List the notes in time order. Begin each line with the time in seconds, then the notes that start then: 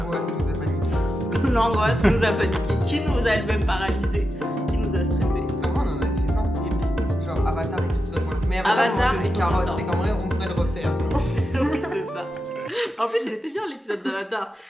Already playing: D#3 F3 G#3 D#4 F4 G4 G#4
0.02 shaker
0.12 F3 D#4 G4 G#4, cross-stick, shaker
0.28 low bongo, shaker
0.40 F2, kick, high bongo, shaker
0.55 low bongo, shaker
0.66 F2, high bongo, shaker
0.82 D#2, shaker
0.92 F2 F3 D#4 G4 A#4, kick, low conga, shaker
1.09 shaker
1.20 low bongo, low conga, shaker
1.35 F2, cross-stick, shaker
1.47 kick, high bongo, shaker
1.62 shaker
1.73 D#2, cross-stick, low bongo, shaker
1.89 cross-stick, shaker
2.00 F2, kick, high bongo, low conga, shaker
2.16 F2, shaker
2.26 F3 D#4 G4 A#4, shaker
2.43 D2, low bongo, shaker
2.54 G4 D#5, kick, clap, high bongo, shaker
2.69 D#2 A#4 G5, cross-stick, mid tom, low bongo, shaker
2.81 F2 G#4 F5, open hi-hat, high bongo, shaker
2.97 G4 D#5, shaker
3.07 D2 D3 F3 C4 D4 E4 F4, kick, low conga, shaker
3.24 shaker
3.35 low bongo, low conga, shaker
3.50 D2, cross-stick, shaker
3.62 kick, high bongo, shaker
3.77 shaker
3.88 C2, cross-stick, low bongo, shaker
4.04 kick, cross-stick, shaker
4.14 kick, low conga, shaker
4.31 shaker
4.41 D3 C4 E4 F4, cross-stick, shaker
4.57 low bongo, shaker
4.68 D2, kick, high bongo, shaker
4.83 low bongo, shaker
4.95 D2, high bongo, shaker
5.11 C2, shaker
5.21 D2 D3 C4 E4 F#4, kick, low conga, shaker
5.30 G4
5.37 shaker
5.48 low bongo, low conga, shaker
5.64 D2, cross-stick, shaker
5.76 kick, high bongo, shaker
5.91 shaker
6.01 C2 A5, cross-stick, low bongo, shaker
6.17 kick, shaker
6.28 D2 F5, kick, low conga, shaker
6.44 D2, shaker
6.55 D3 C4 E4 F4, shaker
6.71 A1, low bongo, shaker
6.82 E5, kick, high bongo, shaker
6.97 C2, cross-stick, low bongo, shaker
7.09 F2 D5, high bongo, shaker
7.25 shaker
7.35 F2 D#3 F3 G#3 D#4 F4 G4 G#4 G5, kick, low conga, shaker
7.52 shaker
7.63 low bongo, low conga, shaker
7.78 F2, cross-stick, shaker
7.90 kick, high bongo, shaker
8.05 shaker
8.16 D#2, cross-stick, low bongo, shaker
8.32 kick, cross-stick, shaker
8.42 kick, low conga, shaker
8.58 shaker
8.69 F3 D#4 G4 A#4, cross-stick, shaker
8.85 low bongo, shaker
8.97 F2, kick, high bongo, shaker
9.12 low bongo, shaker
9.24 F2, high bongo, shaker
9.39 D#2, shaker
9.50 F2 F3 D#4 G4 A#4, kick, low conga, shaker
9.66 shaker
9.77 low bongo, low conga, shaker
9.93 F2, cross-stick, shaker
10.04 kick, high bongo, shaker
10.20 shaker
10.30 D#2, cross-stick, low bongo, shaker
10.46 cross-stick, shaker
10.57 F2, kick, high tom, high bongo, low conga, shaker
10.73 shaker
10.83 F2 F3 D#4 G4 A#4, mid tom, shaker
11.00 D2, low bongo, shaker
11.11 D#2, kick, mid tom, high bongo, shaker
11.26 mid tom, low bongo, shaker
11.38 F2, floor tom, open hi-hat, high bongo, shaker
11.54 floor tom, shaker
11.62 D3 A3 C4 A4 E5, shaker
11.66 E4 F4
11.80 shaker
11.92 shaker
12.07 D5, shaker
12.19 C5, shaker
12.34 shaker
12.45 C5, shaker
12.61 shaker